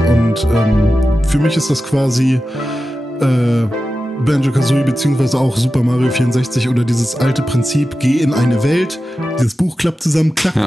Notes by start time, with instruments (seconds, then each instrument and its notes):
Already playing: sub bass E2, synth keys E3 E4 G4
0.00 synth keys D5
0.43 sub bass D2
0.54 synth keys E3 E4 G4 D5
0.72 sub bass G1
0.84 sub bass B1
1.13 sub bass G1
1.39 synth keys A3 E4 G4
1.44 synth keys C5
2.54 synth keys D3 D4 F4
2.59 synth keys E5
3.71 synth keys A3 E4 G4 C5
4.56 synth keys E3 E4 G4
4.61 synth keys D5
6.01 synth keys A3 E4 G4
6.06 synth keys C5
7.16 synth keys D3 D4 F4
7.21 synth keys E5
8.33 synth keys A3 E4 G4 C5
9.18 synth keys E3 E4 G4
9.23 synth keys D5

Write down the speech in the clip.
Und ähm, für mich ist das quasi äh, Banjo Kazooie beziehungsweise auch Super Mario 64 oder dieses alte Prinzip, geh in eine Welt, dieses Buch klappt zusammen, klack, Ja.